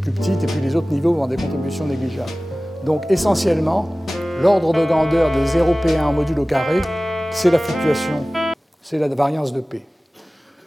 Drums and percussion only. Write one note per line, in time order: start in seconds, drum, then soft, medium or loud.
0.47 snare soft
0.47 hi-hat pedal soft
1.37 brush sweep soft
1.37 snare soft
2.27 snare soft
2.27 hi-hat pedal soft
3.17 brush sweep soft
4.08 snare soft
4.08 hi-hat pedal medium
4.97 brush sweep soft
5.87 snare soft
5.87 hi-hat pedal soft
6.77 brush sweep soft
7.68 snare soft
7.68 hi-hat pedal soft